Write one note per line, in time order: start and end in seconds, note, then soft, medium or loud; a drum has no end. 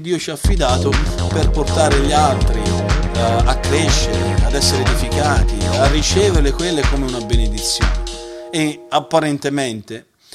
0.44 0.51 F2 loud
0.44 6.31 F3 medium
0.44 6.31 F4 medium
0.44 8.31 F4 medium
0.44 6.31 G#4 medium
0.44 3.37 C5 medium
0.44 kick loud
0.44 closed hi-hat medium
0.57 8.31 D#5 medium
0.57 closed hi-hat soft
0.69 0.83 F2 medium
0.69 open hi-hat loud
0.74 8.31 A#4 medium
0.82 0.95 G#2 medium
0.82 closed hi-hat soft
0.93 1.04 D#3 loud
0.93 kick loud
0.93 clap loud
0.93 closed hi-hat medium
1.06 1.10 F2 medium
1.06 8.31 G#5 medium
1.06 closed hi-hat soft
1.18 1.29 F2 medium
1.18 open hi-hat medium
1.31 1.41 G2 medium
1.31 closed hi-hat soft
1.43 1.50 F2 loud
1.43 kick loud
1.43 closed hi-hat medium
1.55 closed hi-hat soft
1.67 1.81 F2 medium
1.67 open hi-hat loud
1.80 1.94 G#2 medium
1.80 closed hi-hat soft
1.92 2.02 D#3 medium
1.92 kick loud
1.92 clap loud
1.92 closed hi-hat medium
2.04 2.08 F2 medium
2.04 closed hi-hat soft
2.17 2.27 F2 medium
2.17 open hi-hat medium
2.29 2.39 G2 medium
2.41 2.48 F2 loud
2.41 kick loud
2.41 closed hi-hat medium
2.54 closed hi-hat soft
2.66 2.80 F2 medium
2.66 open hi-hat loud
2.78 2.92 G#2 medium
2.78 closed hi-hat soft
2.90 3.01 D#3 loud
2.90 kick loud
2.90 clap loud
2.90 closed hi-hat loud
3.03 3.07 F2 medium
3.03 closed hi-hat soft
3.15 3.25 F2 medium
3.15 open hi-hat medium
3.27 3.37 G2 medium
3.27 closed hi-hat soft
3.40 3.46 F2 loud
3.40 6.32 A#4 medium
3.40 kick loud
3.40 closed hi-hat medium
3.52 closed hi-hat soft
3.64 3.78 F2 medium
3.64 open hi-hat loud
3.77 3.90 G#2 medium
3.77 closed hi-hat soft
3.88 3.99 D#3 loud
3.88 kick loud
3.88 clap loud
3.88 closed hi-hat medium
4.01 4.05 F2 medium
4.01 closed hi-hat soft
4.13 4.24 F2 medium
4.13 open hi-hat medium
4.26 4.36 G2 medium
4.38 4.45 F2 loud
4.38 kick loud
4.38 closed hi-hat medium
4.38 shekere medium
4.50 closed hi-hat soft
4.50 shekere soft
4.62 4.76 F2 medium
4.62 open hi-hat loud
4.75 4.89 G#2 medium
4.75 closed hi-hat soft
4.75 shekere medium
4.87 4.97 D#3 loud
4.87 kick loud
4.87 clap loud
4.87 closed hi-hat medium
4.87 shekere medium
4.99 5.04 F2 medium
4.99 closed hi-hat soft
4.99 shekere soft
5.12 5.22 F2 medium
5.12 open hi-hat loud
5.24 5.34 G2 medium
5.24 closed hi-hat soft
5.24 shekere medium
5.36 5.43 F2 loud
5.36 kick loud
5.36 closed hi-hat medium
5.36 shekere medium
5.49 closed hi-hat soft
5.49 shekere soft
5.61 5.75 F2 medium
5.61 open hi-hat loud
5.73 5.87 G#2 medium
5.73 closed hi-hat soft
5.73 shekere medium
5.85 5.96 D#3 loud
5.85 kick loud
5.85 clap loud
5.85 closed hi-hat medium
5.85 shekere medium
5.98 6.02 F2 medium
5.98 closed hi-hat soft
5.98 shekere soft
6.10 6.20 F2 medium
6.10 open hi-hat medium
6.22 6.33 G2 medium
6.22 shekere medium
6.35 kick loud
6.35 closed hi-hat medium
6.47 closed hi-hat soft
6.59 open hi-hat loud
6.72 closed hi-hat soft
6.83 kick loud
6.83 clap loud
6.83 closed hi-hat medium
6.96 closed hi-hat soft
7.08 open hi-hat medium
7.21 closed hi-hat soft
7.33 kick loud
7.33 closed hi-hat medium
7.45 closed hi-hat soft
7.58 open hi-hat loud
7.70 closed hi-hat soft
7.82 kick loud
7.82 clap loud
7.82 closed hi-hat medium
7.95 closed hi-hat soft
8.07 open hi-hat medium